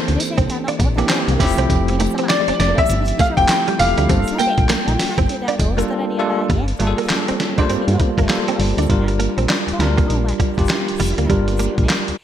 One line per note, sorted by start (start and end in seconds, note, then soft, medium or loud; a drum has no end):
0.00 0.97 E3 medium
0.00 0.98 A#3 medium
0.00 0.98 C4 medium
0.00 0.98 D4 medium
0.00 1.40 E4 medium
0.00 0.99 G4 medium
0.00 0.11 A4 loud
0.00 0.45 C5 medium
0.08 0.18 D2 medium
0.08 muted clean electric guitar stroke soft
0.08 closed hi-hat medium
0.20 closed hi-hat medium
0.20 tambourine medium
0.38 0.47 C2 medium
0.38 0.45 C4 medium
0.38 kick loud
0.38 closed hi-hat medium
0.50 closed hi-hat medium
0.68 0.75 D4 medium
0.68 closed hi-hat medium
0.80 1.04 A#1 medium
0.80 muted clean electric guitar stroke soft
0.80 kick medium
0.80 closed hi-hat medium
0.80 tambourine medium
0.97 1.27 E3 medium
0.97 1.27 A#3 medium
0.97 1.05 A#3 medium
0.97 1.27 C4 medium
0.97 1.27 D4 medium
0.97 1.27 G4 loud
0.97 closed hi-hat soft
1.09 1.21 C4 medium
1.09 snare loud
1.09 clap loud
1.09 closed hi-hat medium
1.09 tambourine medium
1.28 1.37 C2 loud
1.28 muted clean electric guitar stroke soft
1.28 closed hi-hat medium
1.39 1.55 F1 loud
1.39 2.37 F3 loud
1.39 2.37 A3 loud
1.39 2.37 C4 loud
1.39 2.37 E4 loud
1.39 2.37 G4 loud
1.39 kick loud
1.39 open hi-hat medium
1.39 tambourine medium
1.58 1.67 C2 medium
1.58 1.65 C4 medium
1.58 closed hi-hat medium
1.70 2.08 F1 loud
1.70 kick loud
1.70 closed hi-hat medium
1.70 tambourine medium
1.88 muted clean electric guitar stroke soft
1.88 closed hi-hat medium
2.00 2.11 A3 medium
2.00 closed hi-hat medium
2.00 tambourine medium
2.18 2.26 C4 medium
2.18 closed hi-hat soft
2.29 2.58 D5 loud
2.29 snare loud
2.29 clap medium
2.29 closed hi-hat medium
2.29 tambourine loud
2.48 2.53 F1 medium
2.48 2.55 D4 medium
2.48 closed hi-hat medium
2.60 2.74 F1 medium
2.60 2.77 D5 medium
2.60 muted clean electric guitar stroke soft
2.60 snare medium
2.60 closed hi-hat medium
2.60 tambourine medium
2.78 2.85 C4 medium
2.78 3.17 E5 loud
2.78 kick medium
2.78 closed hi-hat medium
2.89 3.13 G1 loud
2.89 closed hi-hat medium
3.08 closed hi-hat medium
3.19 3.31 A3 medium
3.19 3.25 F5 loud
3.19 kick loud
3.19 closed hi-hat medium
3.19 tambourine medium
3.37 3.47 F1 medium
3.37 3.66 F3 medium
3.37 3.67 A3 medium
3.37 3.67 C4 medium
3.37 3.67 E4 medium
3.37 3.67 G4 medium
3.37 3.80 G5 loud
3.37 kick medium
3.37 closed hi-hat medium
3.49 snare loud
3.49 clap loud
3.49 closed hi-hat medium
3.49 tambourine medium
3.68 3.75 G3 medium
3.68 closed hi-hat medium
3.78 3.94 E1 loud
3.78 4.01 F3 medium
3.78 4.01 A3 medium
3.78 4.01 C4 medium
3.78 4.01 E4 medium
3.78 4.02 G4 medium
3.78 4.36 F5 loud
3.78 muted clean electric guitar stroke soft
3.78 open hi-hat medium
3.78 tambourine medium
3.98 4.07 D2 loud
3.98 4.05 G3 medium
3.98 closed hi-hat medium
4.09 4.24 G1 loud
4.09 4.90 G3 medium
4.09 4.90 A#3 medium
4.09 4.21 C4 medium
4.09 4.90 D4 medium
4.09 4.90 F4 medium
4.09 4.90 A4 loud
4.09 kick loud
4.09 closed hi-hat medium
4.09 tambourine medium
4.28 closed hi-hat medium
4.38 4.51 A#3 medium
4.38 6.15 G5 loud
4.38 closed hi-hat medium
4.38 tambourine medium
4.58 4.67 A#1 medium
4.58 muted clean electric guitar stroke soft
4.58 kick loud
4.58 closed hi-hat soft
4.69 4.81 A#3 medium
4.69 snare loud
4.69 clap medium
4.69 closed hi-hat medium
4.69 tambourine loud
4.88 4.97 A#1 medium
4.88 muted clean electric guitar stroke soft
4.88 closed hi-hat medium
4.99 snare medium
4.99 open hi-hat medium
4.99 tambourine medium
5.18 5.27 G1 loud
5.18 5.25 C4 medium
5.18 kick medium
5.18 closed hi-hat medium
5.29 closed hi-hat medium
5.48 5.55 D4 medium
5.48 closed hi-hat medium
5.59 5.83 F1 medium
5.59 muted clean electric guitar stroke soft
5.59 kick medium
5.59 closed hi-hat medium
5.59 tambourine medium
5.77 6.06 G3 medium
5.77 6.07 A#3 medium
5.77 5.85 A#3 medium
5.77 6.07 D4 medium
5.77 6.07 F4 medium
5.77 6.07 A4 medium
5.77 closed hi-hat soft
6.18 6.41 G3 medium
6.18 6.41 A#3 loud
6.18 6.41 D4 loud
6.18 6.41 F4 medium
6.18 6.41 A4 loud
6.50 6.74 G1 loud
6.50 6.61 G3 medium
6.50 kick loud
6.50 closed hi-hat medium
6.68 closed hi-hat medium
6.79 6.94 G1 medium
6.79 7.30 G3 loud
6.79 7.31 A#3 medium
6.79 7.31 F4 medium
6.79 6.88 G#4 medium
6.79 muted clean electric guitar stroke soft
6.79 closed hi-hat medium
6.87 7.35 A4 loud
6.98 7.05 A#3 medium
6.98 closed hi-hat soft
7.10 snare loud
7.10 clap medium
7.10 closed hi-hat medium
7.28 7.36 C4 medium
7.28 closed hi-hat medium
7.40 muted clean electric guitar stroke soft
7.40 snare medium
7.40 closed hi-hat medium
7.58 8.04 G3 loud
7.58 8.04 A#3 loud
7.58 7.66 D4 medium
7.58 8.04 F4 loud
7.58 8.05 C5 loud
7.58 kick medium
7.58 closed hi-hat soft
7.69 7.77 G2 soft
7.69 7.81 C4 medium
7.69 closed hi-hat medium
7.88 7.97 G2 loud
7.88 closed hi-hat medium
8.00 muted clean electric guitar stroke soft
8.00 kick medium
8.00 closed hi-hat medium
8.18 8.27 G1 medium
8.18 8.25 A#3 medium
8.18 kick medium
8.18 closed hi-hat soft
8.29 8.88 G3 medium
8.29 8.88 A#3 medium
8.29 8.89 F4 medium
8.29 8.89 A4 medium
8.29 snare loud
8.29 clap medium
8.29 closed hi-hat medium
8.48 8.55 C4 medium
8.48 closed hi-hat medium
8.59 8.74 G1 medium
8.59 muted clean electric guitar stroke soft
8.59 open hi-hat medium
8.77 8.87 D2 medium
8.77 8.85 D4 medium
8.77 closed hi-hat medium
8.89 9.28 G1 loud
8.89 9.48 G3 medium
8.89 9.48 D4 medium
8.89 9.49 F4 medium
8.89 9.49 A#4 loud
8.89 kick loud
8.89 closed hi-hat medium
9.08 muted clean electric guitar stroke soft
9.08 closed hi-hat soft
9.19 9.31 A#3 medium
9.19 closed hi-hat medium
9.38 9.47 A#1 medium
9.38 9.45 C4 medium
9.38 closed hi-hat soft
9.49 9.61 D4 medium
9.49 snare loud
9.49 clap medium
9.49 closed hi-hat medium
9.67 9.72 D2 soft
9.67 muted clean electric guitar stroke soft
9.67 closed hi-hat medium
9.79 10.03 D2 medium
9.79 10.31 G3 medium
9.79 10.31 D4 medium
9.79 10.31 F4 medium
9.79 10.31 A#4 loud
9.79 snare medium
9.79 closed hi-hat medium
9.98 10.05 A#3 medium
9.98 kick medium
9.98 closed hi-hat medium
10.09 10.33 A#1 medium
10.09 closed hi-hat medium
10.29 closed hi-hat medium
10.40 10.51 G3 medium
10.40 kick medium
10.40 closed hi-hat medium
10.58 10.67 G1 medium
10.58 11.04 G3 medium
10.58 11.04 D4 medium
10.58 11.04 F4 medium
10.58 11.04 G4 medium
10.58 kick medium
10.58 closed hi-hat soft
10.69 muted clean electric guitar stroke soft
10.69 snare loud
10.69 clap medium
10.69 closed hi-hat medium
10.88 closed hi-hat medium
11.00 11.14 F1 loud
11.00 11.11 G3 medium
11.00 open hi-hat medium
11.18 11.27 D2 medium
11.18 11.25 A#3 medium
11.18 closed hi-hat medium
11.29 11.68 G1 loud
11.29 11.88 G3 medium
11.29 11.41 G3 medium
11.29 11.88 D4 medium
11.29 11.89 F4 medium
11.29 11.89 A#4 medium
11.29 kick loud
11.29 closed hi-hat medium
11.48 muted clean electric guitar stroke soft
11.48 closed hi-hat soft
11.59 11.71 A#3 medium
11.59 closed hi-hat medium
11.78 11.87 A#1 medium
11.78 kick medium
11.78 closed hi-hat soft
11.89 snare loud
11.89 clap medium
11.89 closed hi-hat medium
12.08 12.13 D2 soft
12.08 closed hi-hat medium